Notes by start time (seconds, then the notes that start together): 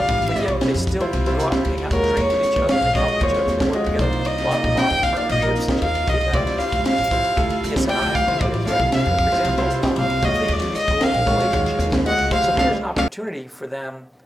Already playing: G3 D4 F4 D5 F5
0.08 A1, kick, ride
0.22 snare, ride
0.34 G3 E4 F4 D5, muted upright bass stroke, snare, hi-hat pedal
0.48 C2, kick, ride
0.61 snare, ride
0.74 F2, ride
0.87 kick, hi-hat pedal
1.00 G3 E4 F4 C5, muted upright bass stroke, ride
1.13 C2, ride
1.26 G3 E4 F4 C5, snare, ride
1.39 snare, hi-hat pedal
1.52 kick, snare, ride
1.65 D2, ride
1.78 ride
1.90 D#2 G#3 F4 F#4 A#4 C#5, kick, hi-hat pedal
2.04 ride
2.17 D#2 C#5, ride
2.30 snare, ride
2.42 muted upright bass stroke, snare, hi-hat pedal
2.56 D#2, kick, ride
2.69 F5, muted upright bass stroke, snare, ride
2.81 A#1, ride
2.95 G#3 F4 F#4 C#5 D#5, kick, snare, hi-hat pedal
3.08 ride
3.21 D#2 G#3 F4 F#4 C5 C#5, kick, ride
3.34 snare, ride
3.46 D#2, snare, hi-hat pedal
3.60 kick, snare, ride
3.73 G#3 F4 F#4 D#5, ride
3.86 D#2, ride
3.99 C2 A#3 D#4 F4 C5 D5, kick, hi-hat pedal
4.13 ride
4.25 D#5, ride
4.38 snare, ride
4.51 A#3 D#4 F4 D5, muted upright bass stroke, snare, hi-hat pedal
4.64 A#1, kick, ride
4.77 G5, snare, ride
4.90 D#2, ride
5.03 F5, kick, snare, hi-hat pedal
5.16 A#3 D#4 F4 D5, muted upright bass stroke, ride
5.29 A#1 D#5, ride
5.42 A#3 D#4 F4 A#4, ride
5.55 snare, hi-hat pedal
5.68 muted upright bass stroke, kick, snare, ride
5.82 D#2 F5, ride
5.95 ride
6.08 C2 D#5, kick, hi-hat pedal
6.21 ride
6.33 D2 G3 E4 F4 C5 D5, kick, ride
6.47 snare, ride
6.58 F5, muted upright bass stroke, snare, hi-hat pedal
6.72 D2, kick, ride
6.85 F5, muted upright bass stroke, snare, ride
6.98 A1, ride
7.11 G3 E4 F4 C5, kick, hi-hat pedal
7.24 ride
7.36 D2 G3 E4 F4 A4, kick, ride
7.50 ride
7.64 D2, hi-hat pedal
7.76 kick, snare, ride
7.87 G3 E4 F4 D5 G5, ride
8.01 D2, ride
8.15 F5, kick, hi-hat pedal
8.27 D3 G3 E4 F4 C5, ride
8.41 A1 D5, kick, ride
8.54 ride
8.66 G3 E4 F4 A4 F5, muted upright bass stroke, snare, hi-hat pedal
8.79 C2, kick, ride
8.92 F5, snare, ride
9.05 F2, ride
9.18 kick, hi-hat pedal
9.31 G3 E4 F4 C5, muted upright bass stroke, snare, ride
9.44 C2, ride
9.57 G3 E4 F4 C5, snare, ride
9.70 snare, hi-hat pedal
9.83 kick, snare, ride
9.96 C2 F5, ride
10.10 ride
10.22 D#2 G#3 F4 F#4 C#5 D#5, kick, hi-hat pedal
10.35 ride
10.48 D#2, ride
10.52 D5
10.62 snare, ride
10.75 D#5, muted upright bass stroke, hi-hat pedal
10.88 D#2, kick, ride
11.01 F5, snare, ride
11.14 A#1, ride
11.25 G#3 F4 F#4 C#5, kick, snare, hi-hat pedal
11.40 snare, ride
11.52 D#2 G#3 F4 F#4 C#5, kick, ride
11.66 ride
11.79 D#2, hi-hat pedal
11.92 kick, snare, ride
12.05 G#3 F4 F#4 D#5 F#5, ride
12.18 C#2, ride
12.31 D2 G3 E4 F4 C5 F5, kick, hi-hat pedal
12.44 ride
12.57 D2 D4 F4 A4 F5, kick, snare
12.96 D2 D4 F4 A4 F5, kick, snare